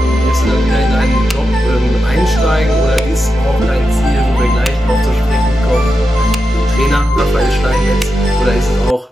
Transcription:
0.00 0.45 C2 medium
0.00 0.43 C3 medium
0.00 3.57 G3 medium
0.00 0.44 C4 medium
0.00 0.43 E4 medium
0.00 0.44 E4 medium
0.00 0.43 G4 medium
0.00 0.44 G4 medium
0.00 0.45 G4 medium
0.00 0.44 B4 medium
0.00 0.44 D5 medium
0.00 0.45 D5 medium
0.00 0.44 E5 medium
0.00 0.51 C6 medium
0.00 swell medium
0.45 3.59 A1 medium
0.45 3.58 A3 medium
0.45 3.59 A3 medium
0.45 7.14 C4 medium
0.45 3.60 C4 medium
0.45 3.58 E4 medium
0.45 3.59 G4 medium
0.45 3.59 A4 medium
0.45 3.59 B4 medium
0.45 3.59 C5 medium
0.45 3.59 G5 medium
0.45 3.59 B5 medium
0.68 0.75 G5 medium
0.79 0.85 G5 medium
1.00 1.06 C6 medium
1.10 1.17 C6 medium
1.30 finger snap medium
1.52 1.66 A5 medium
2.15 2.22 A5 medium
2.26 2.32 A5 medium
2.35 2.50 E5 medium
2.68 2.98 E5 loud
2.98 finger snap medium
3.59 7.16 A1 medium
3.59 7.14 F3 medium
3.59 6.94 A3 medium
3.59 6.95 A3 medium
3.59 7.14 D4 medium
3.59 6.94 A4 medium
3.59 6.95 A4 medium
3.59 6.95 C5 medium
3.59 6.95 E5 medium
3.59 6.95 F5 medium
3.59 6.95 E6 medium
3.63 6.96 F4 medium
4.03 4.10 G5 medium
4.14 4.21 G5 medium
4.35 4.42 C6 medium
4.45 4.52 C6 medium
4.66 finger snap medium
4.87 5.02 A5 medium
5.29 5.44 A5 medium
5.71 5.78 D6 medium
5.82 5.89 D6 medium
6.13 6.55 C6 medium
6.34 finger snap medium
6.66 7.22 C6 loud
7.16 8.90 G1 medium
7.16 8.90 G3 medium
7.16 8.90 D4 medium
7.16 8.90 F4 medium
7.16 8.90 G4 medium
7.16 8.90 A4 medium
7.16 8.90 B4 medium
7.16 8.90 F5 medium
7.39 7.46 G5 medium
7.50 7.56 G5 medium
7.71 7.77 B5 medium
7.81 7.88 B5 medium
8.02 finger snap medium
8.23 8.38 A5 medium
8.86 8.90 A5 medium

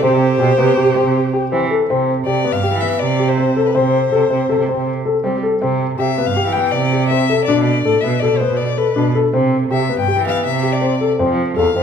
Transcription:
0.02 0.11 C3 medium
0.02 0.23 C4 medium
0.02 1.67 G4 medium
0.02 1.49 C5 medium
0.13 0.35 C3 medium
0.40 0.56 B2 medium
0.40 0.50 G4 medium
0.58 0.74 C3 medium
0.58 0.69 B3 medium
0.77 0.86 C3 medium
0.77 0.88 G4 medium
0.87 0.95 C3 medium
0.96 1.17 C4 medium
1.06 1.21 C3 medium
1.34 1.44 G4 medium
1.52 1.67 E3 medium
1.52 1.62 C4 medium
1.71 1.81 A4 medium
1.89 2.19 C3 medium
1.89 2.10 C4 medium
2.26 2.49 C3 medium
2.26 2.37 G4 medium
2.26 2.54 D5 medium
2.45 2.55 B3 medium
2.52 2.70 G2 medium
2.52 2.82 F5 medium
2.63 2.74 G4 medium
2.73 2.88 E3 medium
2.80 3.02 B3 medium
2.80 3.01 E5 medium
2.99 3.61 C3 medium
2.99 3.30 D5 medium
3.20 3.30 G4 medium
3.29 3.67 C5 medium
3.38 3.48 C4 medium
3.57 3.67 A4 medium
3.66 3.77 B4 medium
3.75 3.83 C3 medium
3.75 3.95 C4 medium
3.75 4.87 C5 medium
3.85 4.08 C3 medium
4.12 4.28 C3 medium
4.12 4.23 A4 medium
4.30 4.46 C3 medium
4.30 4.41 C4 medium
4.49 4.57 C3 medium
4.49 4.60 A4 medium
4.59 4.66 C3 medium
4.69 4.89 C4 medium
4.77 4.92 C3 medium
5.05 5.16 A4 medium
5.24 5.39 G3 medium
5.24 5.34 C4 medium
5.43 5.53 A4 medium
5.61 5.91 C3 medium
5.61 5.82 C4 medium
5.99 6.21 C3 medium
5.99 6.09 G4 medium
5.99 6.27 E5 medium
6.18 6.28 B3 medium
6.26 6.42 G2 medium
6.26 6.54 F5 medium
6.37 6.47 G4 medium
6.45 6.60 E3 medium
6.52 6.75 B3 medium
6.52 6.73 G5 medium
6.71 7.33 C3 medium
6.71 7.07 D5 medium
6.92 7.02 G4 medium
7.08 7.21 C4 medium
7.08 7.44 E5 medium
7.29 7.39 A4 medium
7.44 7.68 D4 medium
7.44 7.62 D5 medium
7.49 7.56 B2 medium
7.58 7.80 B2 medium
7.63 8.02 D5 medium
7.85 8.00 A2 medium
7.85 7.95 A4 medium
8.00 8.14 B3 medium
8.00 8.21 E5 medium
8.04 8.19 B2 medium
8.19 8.30 B2 medium
8.19 8.33 A4 medium
8.19 8.39 D5 medium
8.33 8.40 B2 medium
8.37 8.61 B3 medium
8.37 8.58 C5 medium
8.51 8.65 B2 medium
8.56 8.79 D5 medium
8.77 8.88 A4 medium
8.77 9.15 B4 medium
8.96 9.12 B2 medium
8.96 9.06 D4 medium
9.15 9.25 A4 medium
9.34 9.64 C3 medium
9.34 9.54 C4 medium
9.71 9.93 C3 medium
9.71 9.81 G4 medium
9.71 9.97 E5 medium
9.89 9.99 B3 medium
9.99 10.14 G2 medium
9.99 10.25 G5 medium
10.08 10.18 G4 medium
10.18 10.33 E3 medium
10.26 10.47 B3 medium
10.26 10.44 F5 medium
10.45 11.05 C3 medium
10.45 10.74 E5 medium
10.63 10.73 G4 medium
10.72 11.10 D5 medium
10.82 10.92 C4 medium
11.01 11.11 A4 medium
11.19 11.27 F2 medium
11.19 11.40 C4 medium
11.29 11.52 F3 medium
11.56 11.72 E2 medium
11.56 11.67 A4 medium
11.56 11.82 F5 medium
11.76 11.82 F2 medium
11.76 11.82 C4 medium

